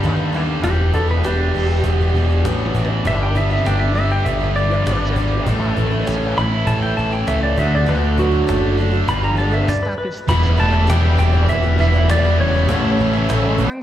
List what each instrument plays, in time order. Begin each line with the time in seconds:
Already playing: distorted electric guitar G2 D3 G3 D4, overdriven electric guitar G3 D4
0.03 picked electric bass D#2, steel-string acoustic guitar G2 D3 G3 B3 D4 G4
0.33 steel-string acoustic guitar G3 B3 D4 G4
0.63 picked electric bass E1, steel-string acoustic guitar E2 B2 E3 G3 D4 G4, tonewheel organ B3 E4 G4 D5, electric slide guitar G4, cajon bass
0.94 picked electric bass E1, overdriven electric guitar B3, electric slide guitar A4, cajon bass
1.08 steel-string acoustic guitar E3 G3 D4 G4, electric slide guitar B4, cajon slap
1.23 picked electric bass E1, steel-string acoustic guitar E2 B2 E3 G3 D4 G4, electric slide guitar G4, cajon slap
1.54 picked electric bass E1, steel-string acoustic guitar E3 G3 D4 G4
1.69 steel-string acoustic guitar E3 G3 D4 G4
1.84 picked electric bass E1, overdriven electric guitar B3, cajon bass
2.00 steel-string acoustic guitar E3 G3 D4 G4
2.14 picked electric bass E1, steel-string acoustic guitar E3 G3 D4
2.18 steel-string acoustic guitar G4
2.29 steel-string acoustic guitar E3 G3 D4 G4
2.44 picked electric bass A1, steel-string acoustic guitar E2 B2 E3 G3 D4 G4, overdriven electric guitar B3, cajon slap
2.74 picked electric bass A1, steel-string acoustic guitar E3 G3 D4 G4, cajon bass
3.05 picked electric bass G1, steel-string acoustic guitar G2 D3 G3 B3 D4 G4, tonewheel organ B3 D4 G4 D5, electric slide guitar E5, cajon bass
3.23 electric slide guitar G5
3.35 overdriven electric guitar B3, electric slide guitar E5, cajon bass
3.50 steel-string acoustic guitar G3 B3 D4 G4, electric slide guitar E5
3.65 picked electric bass G1, steel-string acoustic guitar G2 D3 G3 B3 D4 G4, electric slide guitar G5, cajon slap
3.80 electric slide guitar E5
3.95 steel-string acoustic guitar G3 B3 D4 G4, electric slide guitar E5
4.10 steel-string acoustic guitar G3 B3 D4 G4, electric slide guitar G5
4.25 picked electric bass G1, overdriven electric guitar B3, electric slide guitar E5, cajon bass
4.40 steel-string acoustic guitar G3 B3 D4 G4
4.55 steel-string acoustic guitar G3 B3 D4 G4, electric slide guitar D5
4.71 steel-string acoustic guitar G3 B3 D4 G4
4.86 picked electric bass G#1, steel-string acoustic guitar G2 D3 G3 B3 D4 G4, cajon slap
5.16 steel-string acoustic guitar G3 B3 D4 G4, cajon bass
5.46 picked electric bass A1, steel-string acoustic guitar A2 E3 A3 C#4 E4, tonewheel organ A3 C#4 E4 C#5, cajon bass
5.76 picked electric bass A1, overdriven electric guitar A3, cajon bass
5.91 steel-string acoustic guitar A3 C#4 E4
6.07 picked electric bass A1, steel-string acoustic guitar A2 E3 A3 C#4 E4, cajon slap
6.37 picked electric bass A1, steel-string acoustic guitar E3 A3 C#4 E4, electric slide guitar B5
6.52 steel-string acoustic guitar A3 C#4 E4
6.66 picked electric bass A1, overdriven electric guitar A3, electric slide guitar A5, cajon bass
6.82 steel-string acoustic guitar A3 C#4 E4, electric slide guitar G5
6.97 picked electric bass A1, steel-string acoustic guitar E3 A3 C#4 E4, electric slide guitar A5
7.12 steel-string acoustic guitar A3 C#4 E4, electric slide guitar G5
7.27 picked electric bass C#2, steel-string acoustic guitar A2 E3 A3 C#4 E4, electric slide guitar E5, cajon slap
7.43 electric slide guitar D5
7.56 picked electric bass D2, steel-string acoustic guitar D3 A3 D4 F#4, tonewheel organ A3 D4 F#4 D5, electric slide guitar E5, cajon bass
7.75 electric slide guitar D5
7.86 picked electric bass D2, steel-string acoustic guitar D3 A3 D4 F#4, electric slide guitar B4
8.18 overdriven electric guitar F#3, electric slide guitar F#4, cajon bass
8.32 steel-string acoustic guitar A3 D4 F#4
8.47 picked electric bass F#1, steel-string acoustic guitar D3 A3 D4 F#4, cajon slap
8.77 steel-string acoustic guitar D3 A3 D4 F#4
8.91 steel-string acoustic guitar A3 D4 F#4
9.07 picked electric bass G1, steel-string acoustic guitar G2 D3 G3 B3 D4 G4, tonewheel organ B3 D4 G4 D5, electric slide guitar B5, cajon bass
9.22 steel-string acoustic guitar G3 B3 D4 G4, electric slide guitar A#5
9.36 overdriven electric guitar D3, steel-string acoustic guitar G3 B3 D4 G4, electric slide guitar A5
9.51 steel-string acoustic guitar G3 B3 D4 G4, electric slide guitar E5
9.68 electric slide guitar D5, cajon bass, cajon slap
9.83 electric slide guitar B4
9.98 electric slide guitar B4
10.28 picked electric bass E1, steel-string acoustic guitar E2 B2 E3 G3 E4 G4, tonewheel organ B3 E4 G4 E5, overdriven electric guitar B3, lead electric guitar B3, electric slide guitar B5, cajon bass
10.57 picked electric bass E1, steel-string acoustic guitar E3 G3 E4 G4, lead electric guitar A3, distorted electric guitar B3, electric slide guitar A5
10.72 steel-string acoustic guitar E3 G3 E4 G4, overdriven electric guitar B3
10.87 picked electric bass E1, steel-string acoustic guitar E2 B2 E3 G3 E4 G4, overdriven electric guitar B3, electric slide guitar G5, cajon slap
11.03 overdriven electric guitar G3 B3 E4
11.17 picked electric bass E1, steel-string acoustic guitar E3 G3 E4 G4, overdriven electric guitar B3, electric slide guitar G5, muted distorted electric guitar stroke, cajon bass
11.32 steel-string acoustic guitar E3 G3 E4 G4, distorted electric guitar B3, muted overdriven electric guitar stroke, cajon slap
11.48 picked electric bass E1, lead electric guitar E3, electric slide guitar E5, cajon bass
11.63 steel-string acoustic guitar E3 G3 E4 G4
11.78 picked electric bass E1, steel-string acoustic guitar E3 G3 E4 G4, overdriven electric guitar B3, electric slide guitar E5
11.93 steel-string acoustic guitar E3 G3 E4 G4, distorted electric guitar B3, muted overdriven electric guitar stroke
12.09 picked electric bass E1, steel-string acoustic guitar E2 B2 E3 G3 E4 G4, overdriven electric guitar B3, electric slide guitar D5, cajon slap
12.25 steel-string acoustic guitar E3 G3 E4 G4, distorted electric guitar B3
12.38 picked electric bass E1, lead electric guitar C#3, overdriven electric guitar E3 G3 B3 E4, electric slide guitar C#5
12.54 steel-string acoustic guitar E3 G3 E4 G4, overdriven electric guitar B3
12.69 picked electric bass A1, steel-string acoustic guitar A2 E3 A3 C#4 A4, tonewheel organ C#4 E4 A4 E5, overdriven electric guitar E4, cajon bass
12.98 picked electric bass A1, steel-string acoustic guitar E3 A3 C#4 A4, distorted electric guitar E4
13.13 steel-string acoustic guitar C#4 A4, overdriven electric guitar E4, cajon slap
13.17 steel-string acoustic guitar A3
13.29 picked electric bass A1, steel-string acoustic guitar A2 E3 A3 C#4 A4, overdriven electric guitar E4, cajon slap
13.43 overdriven electric guitar A3 C#4 E4
13.58 picked electric bass A1, steel-string acoustic guitar E3 A3 C#4 A4, overdriven electric guitar E4, muted distorted electric guitar stroke, cajon bass